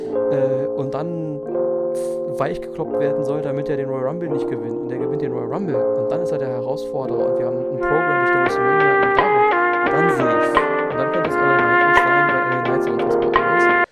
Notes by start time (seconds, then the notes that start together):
Already playing: F3 C4 A4
0.03 A#2 A#3
0.09 D4 G#4
0.15 C5
1.43 D#3 A#3
1.49 F4 G4
1.55 C5
2.82 A#2 A#3
2.88 D4 G#4
2.94 C5
4.25 C3 C4 D4 D#4
4.30 F4 A#4
4.95 F3 C4 D#4
4.99 G4 A4
5.62 A#2 A#3
5.68 D4 G#4
5.74 C5
7.01 D#3 A#3
7.07 F4 G4
7.13 A#4
7.20 C5
7.78 F4
8.43 A#2 G#3 C4, kick, closed hi-hat
8.48 D4 G4 A#4
8.80 closed hi-hat
9.02 kick, closed hi-hat
9.17 G#4, cross-stick, closed hi-hat
9.51 F4, closed hi-hat
9.73 closed hi-hat
9.82 C3 C4 D4 D#4, kick
9.87 F4 G4 A#4, closed hi-hat
10.09 closed hi-hat
10.18 C3 C4 D#4 D5, kick, closed hi-hat
10.22 D#4 F4 A#4
10.43 closed hi-hat
10.52 D#3 F3 C4, closed hi-hat
10.57 D4 G4 A4, cross-stick
10.79 closed hi-hat
10.90 D#4, kick, closed hi-hat
11.13 closed hi-hat
11.22 A#2 A#3 C4, kick, closed hi-hat
11.27 D4 F4 G#4
11.59 kick, closed hi-hat
11.81 closed hi-hat
11.96 cross-stick, closed hi-hat
12.29 kick, closed hi-hat
12.52 closed hi-hat
12.62 D#3 A#3 C4, closed hi-hat
12.67 F4 G4
12.87 closed hi-hat
12.97 D#3 A#3 C4, closed hi-hat
13.02 F4 G#4
13.10 A#4
13.22 closed hi-hat
13.34 F4, cross-stick, closed hi-hat
13.57 closed hi-hat
13.69 kick, closed hi-hat